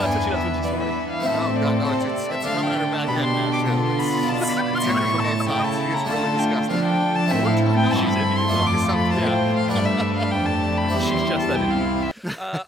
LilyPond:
<<
  \new Staff \with { instrumentName = "Violin" } { \time 4/4 \key a \minor \tempo 4 = 99 gis''8 e''8 d''16 e''8 f''16 e''8 d''8 c''16 d''8 e''16 | f''16 g''8 a''16 b''16 c'''8 d'''8 c'''16 b''8 a''16 b''8 c'''16 | cis'''8 a''8 g''16 a''8 bes''16 a''8 g''8 f''16 g''8 a''16 | e''16 f''8 g''16 a''16 b''8 c'''8 d'''8 b''16 a''16 g''8 f''16 |
d''16 e''8 f''16 g''16 a''8 b''8 c'''8 a''16 g''16 f''8 e''16 | }
  \new Staff \with { instrumentName = "Violin section" } { \time 4/4 \key a \minor b'4 b'4 a'2 | a'2. d''4 | cis''4 a'4 a'4 a'4 | a'2 a'4 c''4 |
b'4 g'4 g'2 | }
  \new Staff \with { instrumentName = "Violin section" } { \time 4/4 \key a \minor b4 b4 c'2 | d'4 g'4 f'2 | e'4 e'4 f'4 d'4 | e'4 e'4 f'2 |
d'4 d'4 e'4 e'4 | }
  \new Staff \with { instrumentName = "Viola section" } { \time 4/4 \key a \minor d'2 c'2 | a4 d'4 b2 | a4 a4 a4 d'4 | c'2 a2~ |
a4 a4 g4 c'4 | }
  \new Staff \with { instrumentName = "Harpsichord" } { \time 4/4 \key a \minor <b d' e'>2 <a c' e'>2 | <a d'>1 | <a e' g'>2 <a d' f'>2 | <a c' a'>2 <a d' a'>2 |
<b d' g'>2 <c' e' g'>2 | }
  \new Staff \with { instrumentName = "Harpsichord" } { \clef bass \time 4/4 \key a \minor e,4 e4 a,4 c4 | d4 b,4 d4 b,4 | a,4 cis4 d4 f4 | a,4 g,4 f,4 a,4 |
g,4 f,4 e,4 c,4 | }
  \new Staff \with { instrumentName = "Cello section" } { \clef bass \time 4/4 \key a \minor e,4 e4 a,4 c4 | d4 b,4 d4 b,4 | a,4 cis4 d4 f4 | a,4 g,4 f,4 a,4 |
g,4 f,4 e,4 c,4 | }
>>